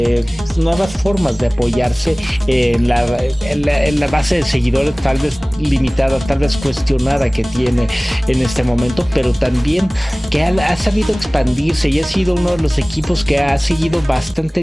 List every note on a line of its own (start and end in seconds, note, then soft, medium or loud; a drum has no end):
0.05 0.10 G#3 loud
0.05 kick loud
0.05 closed hi-hat medium
0.16 0.21 G#3 medium
0.16 closed hi-hat medium
0.28 0.38 G#1 loud
0.28 open hi-hat loud
0.39 0.50 G#1 medium
0.39 0.44 G#3 loud
0.39 closed hi-hat medium
0.50 0.55 G#3 medium
0.50 kick loud
0.50 closed hi-hat medium
0.61 closed hi-hat medium
0.72 0.83 G#1 loud
0.72 0.77 G#3 loud
0.72 open hi-hat loud
0.84 0.95 G#1 medium
0.84 0.88 G#3 medium
0.84 closed hi-hat medium
0.95 kick loud
0.95 closed hi-hat medium
1.06 1.11 G#3 loud
1.06 closed hi-hat medium
1.17 1.28 G#1 loud
1.17 1.22 G#3 medium
1.17 open hi-hat loud
1.28 1.39 G#1 medium
1.28 closed hi-hat medium
1.39 1.44 G#3 loud
1.39 kick loud
1.39 closed hi-hat medium
1.51 1.56 G#3 medium
1.51 closed hi-hat medium
1.62 1.73 G#1 loud
1.62 open hi-hat loud
1.73 1.84 G#1 medium
1.73 1.78 G#3 loud
1.73 closed hi-hat medium
1.84 1.89 G#3 medium
1.84 kick loud
1.84 closed hi-hat medium
1.95 closed hi-hat medium
2.07 2.17 G#1 loud
2.07 2.12 G#3 loud
2.07 kick medium
2.07 open hi-hat loud
2.18 2.29 G#1 medium
2.18 2.23 G#3 medium
2.18 closed hi-hat medium
2.29 kick loud
2.29 closed hi-hat medium
2.40 2.45 G#3 loud
2.40 closed hi-hat medium
2.51 2.62 G#1 loud
2.51 2.56 G#3 medium
2.51 open hi-hat medium
2.63 2.74 G#1 medium
2.63 closed hi-hat medium
2.74 2.79 G#3 loud
2.74 kick loud
2.74 closed hi-hat medium
2.85 2.90 G#3 medium
2.85 closed hi-hat medium
2.96 3.07 G#1 loud
2.96 open hi-hat loud
3.07 3.18 G#1 medium
3.07 3.12 G#3 loud
3.07 closed hi-hat medium
3.19 3.24 G#3 medium
3.19 kick loud
3.19 closed hi-hat medium
3.30 closed hi-hat medium
3.41 3.52 G#1 loud
3.41 3.46 G#3 loud
3.41 open hi-hat medium
3.52 3.63 G#1 medium
3.52 3.57 G#3 medium
3.52 closed hi-hat medium
3.63 kick loud
3.63 closed hi-hat medium
3.75 3.79 A3 loud
3.75 closed hi-hat medium
3.86 3.96 A1 loud
3.86 3.91 A3 medium
3.86 open hi-hat loud
3.97 4.08 A1 medium
3.97 snare soft
3.97 closed hi-hat medium
4.08 4.13 A3 loud
4.08 kick loud
4.08 snare loud
4.08 closed hi-hat medium
4.19 4.24 A3 medium
4.19 closed hi-hat medium
4.31 4.41 A1 loud
4.31 open hi-hat medium
4.42 4.53 A1 medium
4.42 4.47 A3 loud
4.42 closed hi-hat medium
4.53 4.58 A3 medium
4.53 kick loud
4.53 closed hi-hat medium
4.64 closed hi-hat medium
4.75 4.86 A1 loud
4.75 4.80 A3 loud
4.75 open hi-hat loud
4.87 4.97 A1 medium
4.87 4.91 A3 medium
4.87 closed hi-hat medium
4.98 kick loud
4.98 snare loud
4.98 closed hi-hat medium
5.09 5.14 A3 loud
5.09 closed hi-hat medium
5.20 5.31 A1 loud
5.20 5.25 A3 medium
5.20 open hi-hat medium
5.31 5.42 A1 medium
5.31 closed hi-hat medium
5.42 5.47 A3 loud
5.42 kick loud
5.42 closed hi-hat medium
5.54 5.59 A3 medium
5.54 closed hi-hat medium
5.65 5.75 A1 loud
5.65 kick medium
5.65 open hi-hat loud
5.76 5.87 A1 medium
5.76 5.81 A3 loud
5.76 closed hi-hat medium
5.87 5.92 A3 medium
5.87 kick loud
5.87 snare loud
5.87 closed hi-hat medium
5.99 closed hi-hat medium
6.10 6.20 A1 loud
6.10 6.15 A3 loud
6.10 open hi-hat medium
6.21 6.32 A1 medium
6.21 6.26 A3 medium
6.21 closed hi-hat medium
6.32 kick loud
6.32 closed hi-hat medium
6.43 6.48 A3 loud
6.43 closed hi-hat medium
6.54 6.65 A1 loud
6.54 6.59 A3 medium
6.54 open hi-hat loud
6.66 6.77 A1 medium
6.66 closed hi-hat medium
6.77 6.82 A3 loud
6.77 kick loud
6.77 snare loud
6.77 closed hi-hat medium
6.88 6.93 A3 medium
6.88 closed hi-hat medium
6.99 7.10 A1 loud
6.99 open hi-hat medium
7.10 7.21 A1 medium
7.10 7.15 A3 loud
7.10 closed hi-hat medium
7.22 7.26 A3 medium
7.22 kick loud
7.22 closed hi-hat medium
7.33 closed hi-hat medium
7.44 7.55 A1 loud
7.44 7.49 A3 medium
7.44 open hi-hat loud
7.55 7.66 A1 medium
7.55 7.60 A3 medium
7.55 snare soft
7.55 closed hi-hat medium
7.66 kick loud
7.66 snare loud
7.66 closed hi-hat medium
7.78 7.82 A3 loud
7.78 closed hi-hat medium
7.89 7.99 A1 medium
7.89 7.94 A3 medium
7.89 open hi-hat medium
8.00 8.11 A1 medium
8.00 closed hi-hat medium
8.11 8.16 A3 loud
8.11 kick loud
8.11 closed hi-hat medium
8.22 8.27 A3 medium
8.22 closed hi-hat medium
8.33 8.44 A1 loud
8.33 open hi-hat loud
8.45 8.56 A1 medium
8.45 8.50 A3 loud
8.45 closed hi-hat medium
8.56 8.61 A3 medium
8.56 kick loud
8.56 snare loud
8.56 closed hi-hat medium
8.67 closed hi-hat medium
8.78 8.89 A1 loud
8.78 8.83 A3 loud
8.78 open hi-hat medium
8.89 9.00 A1 medium
8.89 8.94 A3 medium
8.89 closed hi-hat medium
9.01 kick loud
9.01 closed hi-hat medium
9.12 9.17 A3 loud
9.12 snare soft
9.12 closed hi-hat medium
9.23 9.34 A1 loud
9.23 9.28 A3 medium
9.23 kick medium
9.23 open hi-hat loud
9.34 9.45 A1 medium
9.34 closed hi-hat medium
9.45 9.50 A3 loud
9.45 kick loud
9.45 snare loud
9.45 closed hi-hat medium
9.57 9.62 A3 medium
9.57 closed hi-hat medium
9.68 9.79 A1 loud
9.68 open hi-hat medium
9.79 9.90 A1 medium
9.79 9.84 A3 loud
9.79 closed hi-hat medium
9.90 9.95 A3 medium
9.90 kick loud
9.90 closed hi-hat medium
10.01 closed hi-hat medium
10.13 10.23 A1 loud
10.13 10.18 A3 medium
10.13 open hi-hat loud
10.24 10.35 A1 medium
10.24 10.27 A3 medium
10.24 closed hi-hat medium
10.35 kick loud
10.35 snare loud
10.35 closed hi-hat medium
10.46 10.54 A3 loud
10.46 closed hi-hat medium
10.57 10.68 A1 loud
10.57 10.62 A3 loud
10.57 open hi-hat medium
10.69 10.80 A1 medium
10.69 closed hi-hat medium
10.80 10.85 G#3 medium
10.80 kick loud
10.80 closed hi-hat medium
10.80 crash medium
10.91 closed hi-hat medium
11.02 11.13 G#1 loud
11.02 11.07 D#4 loud
11.02 open hi-hat loud
11.13 11.24 G#1 medium
11.13 11.18 G#3 medium
11.13 snare soft
11.13 closed hi-hat medium
11.25 kick loud
11.25 snare loud
11.25 closed hi-hat medium
11.36 11.41 D#4 loud
11.36 closed hi-hat medium
11.47 11.58 G#1 loud
11.47 11.52 G#3 medium
11.47 open hi-hat medium
11.58 11.69 G#1 medium
11.58 closed hi-hat medium
11.69 11.74 D#4 loud
11.69 kick loud
11.69 closed hi-hat medium
11.80 11.85 G#3 medium
11.80 closed hi-hat medium
11.92 12.02 G#1 loud
11.92 open hi-hat loud
12.03 12.14 G#1 medium
12.03 12.08 D#4 loud
12.03 closed hi-hat medium
12.14 12.19 G#3 medium
12.14 kick loud
12.14 snare loud
12.14 closed hi-hat medium
12.25 closed hi-hat medium
12.36 12.47 G#1 loud
12.36 12.41 D#4 loud
12.36 open hi-hat medium
12.48 12.59 G#1 medium
12.48 12.53 G#3 medium
12.48 closed hi-hat medium
12.59 kick loud
12.59 closed hi-hat medium
12.70 12.75 D#4 loud
12.70 closed hi-hat medium
12.81 12.92 G#1 loud
12.81 12.86 G#3 medium
12.81 kick medium
12.81 open hi-hat loud
12.93 13.03 G#1 medium
12.93 closed hi-hat medium
13.04 13.09 D#4 loud
13.04 kick loud
13.04 snare loud
13.04 closed hi-hat medium
13.15 13.20 G#3 medium
13.15 closed hi-hat medium
13.26 13.37 G#1 loud
13.26 open hi-hat medium
13.37 13.48 G#1 medium
13.37 13.42 D#4 loud
13.37 closed hi-hat medium
13.48 13.53 G#3 medium
13.48 kick loud
13.48 closed hi-hat medium
13.60 closed hi-hat medium
13.71 13.82 G#1 loud
13.71 13.76 D#4 loud
13.71 open hi-hat loud
13.82 13.93 G#1 medium
13.82 13.87 G#3 medium
13.82 closed hi-hat medium
13.93 kick loud
13.93 snare loud
13.93 closed hi-hat medium
14.04 14.09 D#4 loud
14.04 closed hi-hat medium
14.16 14.26 G#1 loud
14.16 14.21 G#3 medium
14.16 open hi-hat loud
14.27 14.34 G#1 medium
14.27 closed hi-hat medium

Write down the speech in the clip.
nuevas formas de apoyarse en la, en la base de seguidores, tal vez limitada, tal vez cuestionada que tiene en este momento, pero también que ha, sabido expandirse y ha sido uno de los equipos que ha seguido bastante